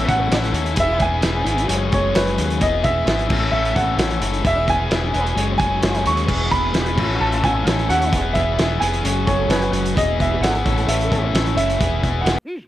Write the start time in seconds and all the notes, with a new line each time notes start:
0.06 A1 C#4 E4 A4 F#5, kick, closed hi-hat
0.29 A1 C#4 E4 A4, snare, closed hi-hat
0.44 snare, closed hi-hat
0.52 D#2 C#4 E4 A4, closed hi-hat
0.66 closed hi-hat
0.75 E1 B3 E4 G#4, kick, closed hi-hat
0.80 E5
0.98 E1 B3 E4 G#4, kick, closed hi-hat
1.02 G#5
1.21 E1 B3 E4 G#4, snare, closed hi-hat
1.45 G#1 B3 E4 G#4, closed hi-hat
1.58 closed hi-hat
1.68 F#1 F#3 G#3 C#4 G#4, closed hi-hat
1.91 F#1 F#3 G#3 C#4 G#4 C#5, kick, closed hi-hat
2.15 F#1 F#3 G#3 C#4 G#4 B4, snare, closed hi-hat
2.27 closed hi-hat
2.37 D#2 F#3 G#3 C#4 G#4, closed hi-hat
2.50 closed hi-hat
2.61 E1 B3 E4 G#4 D#5, kick, closed hi-hat
2.83 E1 B3 E4 G#4 E5, kick, closed hi-hat
3.05 G#1 B3 E4 G#4, snare, closed hi-hat
3.19 closed hi-hat
3.28 A1 C#4 E4 A4, kick, crash
3.51 A1 C#4 E4 A4 E5
3.65 closed hi-hat
3.74 A1 C#4 E4 A4 F#5, kick, closed hi-hat
3.97 A1 C#4 E4 A4, snare, closed hi-hat
4.11 closed hi-hat
4.21 F#1 C#4 E4 A4, closed hi-hat
4.33 closed hi-hat
4.44 E1 B3 E4 G#4 E5, kick, closed hi-hat
4.66 E1 B3 E4 G#4 G#5, kick, closed hi-hat
4.89 E1 B3 E4 G#4, snare, closed hi-hat
5.12 E1 B3 E4 G#4, closed hi-hat
5.26 closed hi-hat
5.35 F#1 F#3 G#3 C#4 G#4, closed hi-hat
5.58 F#1 F#3 G#3 C#4 G#4 G#5, kick, closed hi-hat
5.82 F#1 F#3 G#3 C#4 G#4, snare, closed hi-hat
5.94 snare, closed hi-hat
6.04 D#2 F#3 G#3 C#4 G#4 C#6, closed hi-hat
6.17 closed hi-hat
6.26 E1 B3 E4 G#4, kick, crash
6.50 E1 B3 E4 G#4 B5, kick, closed hi-hat
6.72 E1 B3 E4 G#4, snare, closed hi-hat
6.86 closed hi-hat
6.96 A1 C#4 E4 A4, kick, crash
7.20 A1 C#4 E4 A4 A5
7.32 closed hi-hat
7.43 A1 C#4 E4 A4 G#5, kick, closed hi-hat
7.65 A1 C#4 E4 A4, snare, closed hi-hat
7.79 closed hi-hat
7.88 D#2 C#4 E4 A4 F#5, closed hi-hat
8.02 closed hi-hat
8.11 E1 B3 E4 G#4, kick, closed hi-hat
8.33 E1 B3 E4 G#4 E5, kick, closed hi-hat
8.58 E1 B3 E4 G#4, snare, closed hi-hat
8.80 F1 B3 E4 G#4 G#5, closed hi-hat
8.94 closed hi-hat
9.04 F#1 F#3 G#3 C#4 F#4 G#4, closed hi-hat
9.26 F#1 F#3 G#3 C#4 F#4 G#4 C#5, kick, closed hi-hat
9.48 F#1 F#3 G#3 C#4 F#4 G#4 B4, snare, closed hi-hat
9.62 closed hi-hat
9.71 F#1 F#3 G#3 C#4 F#4 G#4, closed hi-hat
9.86 closed hi-hat
9.95 E1 B3 E4 G#4 D#5, kick, closed hi-hat
10.18 E1 B3 E4 G#4 E5, kick, closed hi-hat
10.40 G#1 B3 E4 G#4 F#5, closed hi-hat
10.44 snare
10.55 closed hi-hat
10.65 A1 C#4 E4 A4, kick, closed hi-hat
10.78 closed hi-hat
10.87 A1 C#4 E4 A4 E5, closed hi-hat
11.01 closed hi-hat
11.10 A1 C#4 E4 A4, kick, closed hi-hat
11.33 A1 C#4 E4 A4, snare, closed hi-hat
11.46 closed hi-hat
11.56 F#1 C#4 E4 A4 E5, closed hi-hat
11.70 closed hi-hat
11.79 E1 B3 E4 G#4, kick, closed hi-hat
12.02 E1 B3 E4 G#4, kick, closed hi-hat
12.21 E1 B3 E4 G#4 F#5
12.26 snare, closed hi-hat